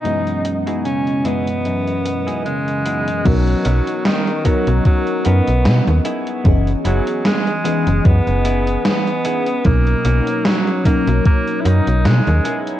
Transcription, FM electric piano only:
X:1
M:4/4
L:1/8
Q:"Swing 16ths" 1/4=75
K:B
V:1 name="FM electric piano"
[F,,E,G,B,Cd]3 [F,,E,G,B,Cd]4- [F,,E,G,B,Cd] | [F,B,CDA]3 [F,B,CDA]4 z | [E,B,CGd]3 [E,B,CGd]4- [E,B,CGd] | [B,,F,CDA]3 [B,,F,CDA]4 z |]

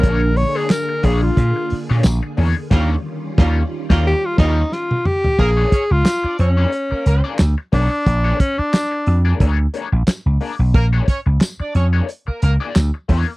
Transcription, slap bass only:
X:1
M:4/4
L:1/16
Q:"Swing 16ths" 1/4=90
K:Bbmix
V:1 name="Slap bass" clef=bass
B,,,3 z3 B,,,2 B,, z2 B,, B,,, z =E,, z | E,,2 z2 E,,2 z E,,2 z E,,2 z4 | B,,,2 z ^C,, z2 F,,2 z2 C,, z D,, z _C,, z | B,,,2 z4 F,,2 D,,2 z B,,, z ^C,, z _C,, |
B,,,2 z ^C,, z2 F,,2 z2 C,, z D,, z =E,, z |]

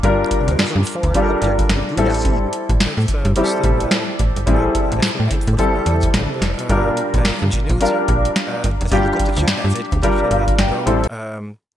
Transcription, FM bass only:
X:1
M:4/4
L:1/16
Q:"Swing 16ths" 1/4=108
K:Gdor
V:1 name="FM bass" clef=bass
G,,,2 z D,, G,, G,, z D,, z2 G,,,2 G,,, z A,,,2- | A,,,2 z A,,, A,, A,, z G,, z2 A,,,2 z2 A,,, G,,, | A,,,2 z A,,, A,, A,, z A,, z2 E,,2 A,,, z F,,, z | G,,,2 z B,,, G,, G,, z B,,, z2 B,,,2 z2 G,,, F,,, |
G,,,2 z D,, G,, G,, z D,, z2 G,,,2 G,,, z A,,,2 |]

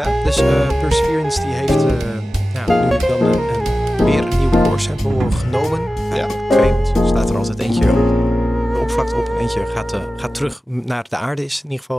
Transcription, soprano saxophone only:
X:1
M:4/4
L:1/8
Q:"Swing" 1/4=182
K:Bbdor
V:1 name="Soprano saxophone"
A d d2 A B2 A | A3 z4 z | f d c2 B A2 G | F6 z2 |
z A B A4- A- | A6 z B- | B8- | B8 |]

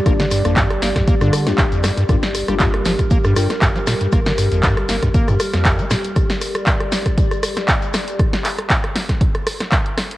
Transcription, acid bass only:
X:1
M:4/4
L:1/16
Q:"Swing 16ths" 1/4=118
K:Gm
V:1 name="Acid bass" clef=bass
B, D, G,, F,, G,, z B, G,, B, D,2 F,, z F,, G,, G,, | G,, z2 G, G,, z F, z B, G,, G,, z G,, F, B,, G,, | B, D, G,, F,, G,, z B, G,, B, F,, z F,,2 B, B,, z | z16 |
z16 |]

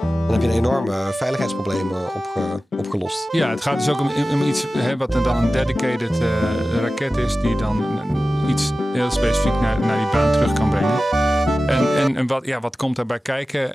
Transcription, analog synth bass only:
X:1
M:3/4
L:1/8
Q:"Swing" 1/4=179
K:Em
V:1 name="Analog synth bass" clef=bass
E,,6 | [K:G] z6 | z6 | z6 |
z6 | A,,,6 | E,,6 | G,,,6 |
D,,6 | G,,,6 | D,,6 | D,,6 |]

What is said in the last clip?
Dan heb je een enorme veiligheidsprobleem opge, opgelost. Ja, het gaat dus ook om, om iets hè, wat dan een dedicated eh, raket is, die dan iets heel specifiek naar, naar die baan terug kan brengen. En, en, en wat, ja, wat komt daarbij kijken?